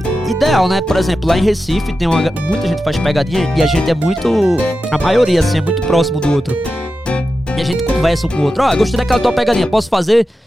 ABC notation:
X:1
M:4/4
L:1/8
Q:"Swing" 1/4=145
K:G
V:1 name="Steel-string acoustic guitar"
A B A z4 z | z3 d3 B2 | _e =f e f e G c e | d c B A3 z _B |
c2 z3 _B c2 | z3 B d2 z2 |]
V:2 name="Steel-string acoustic guitar"
[C,E,A,EF] z [C,E,A,EF] z [B,,F,A,^DF] z [B,,F,A,DF] z | [E,B,DG] z [E,B,DG] z [E,B,DG] z [E,B,DG] z | [C,G,_B,_EG] z [C,G,B,EG] z [=F,CEA] z [F,CEA] z | [D,=F,_B,DA] z [D,F,B,DA] z [D,F,B,DA] z [D,F,B,DA] z |
[D,A,CFA] z [D,A,CFA] z [D,A,CFA] z [D,A,CFA] z | [D,F,B,DG] z [D,F,B,DG] z [D,F,B,DG] z [D,F,B,DG] z |]
V:3 name="Upright bass" clef=bass
F,,,2 A,,,2 B,,,2 F,,,2 | E,,,2 G,,,2 A,,,2 B,,,2 | C,,2 _E,,2 =F,,2 A,,2 | _B,,2 G,,2 =F,,2 E,,2 |
D,,2 C,,2 B,,,2 A,,,2 | G,,,2 B,,,2 D,,2 E,,2 |]